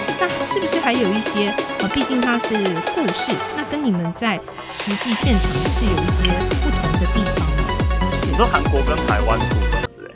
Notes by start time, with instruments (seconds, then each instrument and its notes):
Already playing: string section C#3 G#3 B3 D#4 E4, riser
0.08 synth arpeggio sound C#3, synth pluck G#5, supersaw synth G#5, snare, closed hi-hat
0.19 synth arpeggio sound C#4, supersaw synth C#5, synth pluck C#5, closed hi-hat
0.30 analog synth bass C#2, synth arpeggio sound C#3, supersaw synth C#5, synth pluck C#5, open hi-hat
0.40 analog synth bass C#2, synth arpeggio sound C#4, synth pluck C#5, supersaw synth C#5, closed hi-hat
0.51 synth arpeggio sound C#3, synth pluck B5, supersaw synth B5, closed hi-hat
0.62 synth arpeggio sound G#2, synth pluck C#5, supersaw synth C#5, closed hi-hat
0.72 analog synth bass C#2, synth arpeggio sound C#3, synth pluck C#5, supersaw synth C#5, snare, open hi-hat
0.83 analog synth bass C#2, synth arpeggio sound C#4, synth pluck G#5, supersaw synth G#5, open hi-hat
0.94 synth arpeggio sound C#3, synth pluck C#5, supersaw synth C#5, snare, closed hi-hat
1.05 synth arpeggio sound C#4, supersaw synth C#5, synth pluck C#5, closed hi-hat
1.15 analog synth bass G#1, synth arpeggio sound C#3, synth pluck G#5, supersaw synth G#5, open hi-hat
1.26 analog synth bass C#2, synth arpeggio sound G#2, synth pluck C#5, supersaw synth C#5, snare, closed hi-hat
1.37 synth arpeggio sound C#3, supersaw synth C#5, synth pluck C#5, closed hi-hat
1.47 synth arpeggio sound C#4, supersaw synth G#5, synth pluck G#5, closed hi-hat
1.58 analog synth bass C#2, synth arpeggio sound C#3, synth pluck C#5, supersaw synth C#5, snare, open hi-hat
1.69 analog synth bass C#2, synth arpeggio sound C#4, supersaw synth C#5, synth pluck C#5, closed hi-hat
1.80 synth arpeggio sound A2, string section A3, synth pluck F#5, supersaw synth F#5, snare, closed hi-hat
1.90 synth arpeggio sound E2, synth pluck A4, supersaw synth A4, closed hi-hat
2.01 analog synth bass A1, synth arpeggio sound A2, synth pluck A4, supersaw synth A4, snare, open hi-hat
2.12 analog synth bass A1, synth arpeggio sound A3, synth pluck A4, supersaw synth A4, open hi-hat
2.22 synth arpeggio sound A2, synth pluck A5, supersaw synth A5, snare, closed hi-hat
2.33 synth arpeggio sound A3, synth pluck A4, supersaw synth A4, closed hi-hat
2.44 analog synth bass A1, synth arpeggio sound A2, synth pluck A4, supersaw synth A4, snare, open hi-hat
2.55 analog synth bass A1, synth arpeggio sound E2, supersaw synth G#5, synth pluck G#5, closed hi-hat
2.65 synth arpeggio sound A2, synth pluck A4, supersaw synth A4, snare, closed hi-hat
2.76 synth arpeggio sound A3, synth pluck A4, supersaw synth A4, closed hi-hat
2.87 synth arpeggio sound A2, analog synth bass A2, synth pluck G#5, supersaw synth G#5, snare, open hi-hat
2.97 analog synth bass A1, synth arpeggio sound A3, synth pluck A4, supersaw synth A4, closed hi-hat
3.08 synth arpeggio sound A2, synth pluck A4, supersaw synth A4, snare, closed hi-hat
3.19 synth arpeggio sound E2, synth pluck F#5, supersaw synth F#5, closed hi-hat
3.29 analog synth bass A1, synth arpeggio sound A2, synth pluck A4, supersaw synth A4, snare, open hi-hat
3.40 analog synth bass A1, synth arpeggio sound A3, synth pluck A4, supersaw synth A4, closed hi-hat
3.51 synth arpeggio sound A2
3.62 synth arpeggio sound A3
3.72 synth arpeggio sound A2
3.83 synth arpeggio sound E2
3.94 synth arpeggio sound A2
4.05 synth arpeggio sound A3
4.15 synth arpeggio sound A2
4.26 synth arpeggio sound A3
4.37 synth arpeggio sound A2, reverse cymbal
4.47 synth arpeggio sound E2
4.58 synth arpeggio sound B2
4.69 synth arpeggio sound A2
4.80 synth arpeggio sound G#2, snare
4.90 synth arpeggio sound B2, snare
5.01 synth arpeggio sound A2, snare
5.12 synth arpeggio sound A2, snare
5.22 synth arpeggio sound F#3, string section G#3 A3 F#4, supersaw synth F#5, synth pluck F#5, kick, closed hi-hat, crash, downlifter, maracas
5.33 synth pluck F#4, synth arpeggio sound F#4, supersaw synth F#4, closed hi-hat, maracas
5.44 analog synth bass F#1, synth arpeggio sound F#3, synth pluck F#4, supersaw synth F#4, open hi-hat
5.55 analog synth bass F#1, synth arpeggio sound C#3, synth pluck F#4, supersaw synth F#4, open hi-hat, maracas
5.65 synth arpeggio sound F#3, supersaw synth A5, synth pluck A5, kick, snare, maracas
5.76 synth arpeggio sound F#4, supersaw synth F#4, synth pluck F#4, closed hi-hat, maracas
5.87 analog synth bass F#1, synth arpeggio sound F#3, synth pluck F#4, supersaw synth F#4, open hi-hat
5.97 analog synth bass F#1, synth arpeggio sound F#4, supersaw synth G#5, synth pluck G#5, closed hi-hat, maracas
6.08 synth arpeggio sound F#3, supersaw synth F#4, synth pluck F#4, kick, closed hi-hat, maracas
6.18 synth arpeggio sound C#3, supersaw synth F#4, synth pluck F#4, closed hi-hat, maracas
6.29 analog synth bass F#2, synth arpeggio sound F#3, supersaw synth G#5, synth pluck G#5, open hi-hat
6.40 analog synth bass F#1, supersaw synth F#4, synth pluck F#4, synth arpeggio sound F#4, closed hi-hat, maracas
6.51 synth arpeggio sound F#3, synth pluck F#4, supersaw synth F#4, kick, snare, closed hi-hat, maracas
6.61 synth arpeggio sound F#4, supersaw synth F#5, synth pluck F#5, closed hi-hat, maracas
6.72 analog synth bass F#1, synth arpeggio sound F#3, synth pluck F#4, supersaw synth F#4, open hi-hat
6.83 analog synth bass F#1, synth arpeggio sound C#3, supersaw synth F#4, synth pluck F#4, closed hi-hat, maracas
6.93 synth arpeggio sound F#3, supersaw synth A5, synth pluck A5, kick, closed hi-hat, maracas
7.05 synth arpeggio sound F#4, supersaw synth C#5, synth pluck C#5, closed hi-hat, maracas
7.15 analog synth bass F#1, synth arpeggio sound F#3, supersaw synth C#5, synth pluck C#5, open hi-hat
7.26 analog synth bass F#1, synth arpeggio sound F#4, supersaw synth C#5, synth pluck C#5, closed hi-hat, maracas
7.37 synth arpeggio sound F#3, supersaw synth C#6, synth pluck C#6, kick, snare, closed hi-hat, maracas
7.47 synth arpeggio sound C#3, supersaw synth C#5, synth pluck C#5, closed hi-hat, maracas
7.58 analog synth bass F#1, synth arpeggio sound F#3, supersaw synth C#5, synth pluck C#5, open hi-hat
7.69 analog synth bass F#1, synth arpeggio sound F#4, supersaw synth B5, synth pluck B5, open hi-hat, maracas
7.80 synth arpeggio sound F#3, supersaw synth C#5, synth pluck C#5, kick, closed hi-hat, maracas
7.90 synth arpeggio sound F#4, supersaw synth C#5, synth pluck C#5, closed hi-hat, maracas
8.01 analog synth bass F#2, synth arpeggio sound F#3, synth pluck B5, supersaw synth B5, open hi-hat
8.12 analog synth bass F#1, synth arpeggio sound C#3, synth pluck C#5, supersaw synth C#5, closed hi-hat, maracas
8.22 synth arpeggio sound F#3, synth pluck C#5, kick, snare, closed hi-hat, maracas
8.33 synth arpeggio sound F#4, synth pluck A5, supersaw synth A5, closed hi-hat, maracas
8.44 analog synth bass F#1, synth arpeggio sound F#3, synth pluck C#5, supersaw synth C#5, open hi-hat
8.55 analog synth bass F#1, synth arpeggio sound F#4, synth pluck C#5, supersaw synth C#5, closed hi-hat, maracas
8.65 synth arpeggio sound B2, string section F#3 B3 D#4, synth pluck G#5, supersaw synth G#5, kick, closed hi-hat, maracas
8.76 synth arpeggio sound F#2, synth pluck B4, supersaw synth B4, closed hi-hat, maracas
8.87 analog synth bass B1, synth arpeggio sound B2, synth pluck B4, supersaw synth B4, open hi-hat
8.97 analog synth bass B1, synth arpeggio sound B3, synth pluck B4, supersaw synth B4, open hi-hat, maracas
9.08 synth arpeggio sound B2, synth pluck B5, supersaw synth B5, kick, snare, maracas
9.19 synth arpeggio sound B3, synth pluck B4, supersaw synth B4, closed hi-hat, maracas
9.30 analog synth bass B1, synth arpeggio sound B2, synth pluck B4, supersaw synth B4, open hi-hat
9.40 analog synth bass B1, synth arpeggio sound F#2, synth pluck A5, supersaw synth A5, closed hi-hat, maracas
9.51 synth arpeggio sound B2, synth pluck B4, supersaw synth B4, kick, closed hi-hat, maracas
9.62 synth arpeggio sound B3, synth pluck B4, supersaw synth B4, closed hi-hat, maracas
9.72 analog synth bass F#1, synth arpeggio sound B2, synth pluck A5, supersaw synth A5, open hi-hat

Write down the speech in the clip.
那是不是还有一些呃，毕竟它是故事，那跟你们在实际现场是有一些不同的地方吗？你说韩国跟台湾的部分，对？